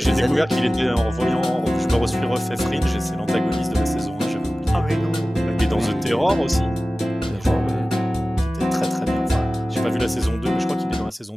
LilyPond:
<<
  \new Staff \with { instrumentName = "Nylon-string guitar" } { \time 4/4 \key a \minor \tempo 4 = 130 << { <fis c' e'>8 r8 <fis c' e'>4 r8 <fis c' e'>4 <fis c' e'>8~ | <fis c' e'>8 <fis c' e'>4 <fis c' e'>4. <fis c' e'>4 | <f c' e'>8 r8 <f c' e'>4 r8 <f c' e'>4 <f c' e'>8~ | <f c' e'>8 <f c' e'>4 <f c' e'>4. <f c' e'>8 r8 |
<fis c' e'>4 <fis c' e'>4 r8 <fis c' e'>4 <fis c' e'>8 | <fis c' e'>4 <fis c' e'>4 r8 <fis c' e'>4. | } \\ { a,2 e2 | a,2 e2 | d2 a,2 | d2 a,2 |
a,2 e2 | a,2 e2 | } >> }
  \new DrumStaff \with { instrumentName = "Drums" } \drummode { \time 4/4 <hh bd>8 hh8 <hh ss>8 <hh bd>8 <hh bd>8 hh8 <hh ss>8 <hh bd>8 | <hh bd ss>8 hh8 hh8 <hh bd ss>8 <hh bd>8 hh8 hh8 <hh bd ss>8 | <hh bd>8 hh8 <hh ss>8 <hh bd>8 <hh bd>8 hh8 <hh ss>8 <hh bd>8 | <hh bd ss>8 hh8 hh8 <hh bd ss>8 <hh bd>8 hh8 hh8 <hh bd ss>8 |
<hh bd>8 hh8 <hh ss>8 <hh bd>8 <hh bd>8 hh8 <hh ss>8 <hh bd>8 | <hh bd ss>8 hh8 hh8 <hh bd ss>8 <hh bd>8 hh8 hh8 <hh bd ss>8 | }
>>